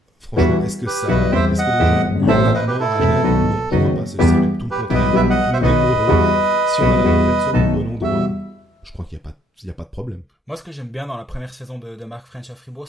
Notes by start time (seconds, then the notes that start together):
0.37 E2 E3 G3 B3 E4 F#4
0.86 G4 B4
1.08 B1 B2 E3 G3 B3 E4 F#4 B4 D#5
1.31 E2 E3 G3 C4 E4 G4 C5 E5
1.58 D#5 F#5
1.79 E2 E3 G3 C4 E4 G4
2.04 G1
2.10 F#1
2.15 G1
2.22 G#1
2.27 A1 A2 E3 A3 C4 E4 A4 C5 E5
2.54 B4 D#5
2.67 G4 B4
2.80 E4 A4
2.99 E1 E2 E3 A3 C4 E4 A4
3.23 B1 B2 D#3 F#3 B3 D#4 F#4
3.71 F#1 F#2 D#3 F#3 B3 D#4 F#4
4.18 E2 E3 G3 B3 E4 G4
4.71 G4 B4
4.89 B1 B2 E3 G3 B3 E4 G4
4.94 B4 D#5
5.13 B1 B2 E3 G3 B3 E4 G4 E5
5.17 B4
5.30 D#5 F#5
5.53 C5 E5
5.61 B1 B2 D#3 F#3 B3 D#4 F#4 D#5
5.65 B4
6.07 E2 E3 G3 B3 E4 F#4
6.80 B1 B2 E3 G3 B3 E4 F#4
7.04 E2 E3 G3 B3 E4 F#4
7.53 B1 B2 D#3 A3 B3 D#4 F#4 A4
8.01 E2 G3 E4 F#4 E5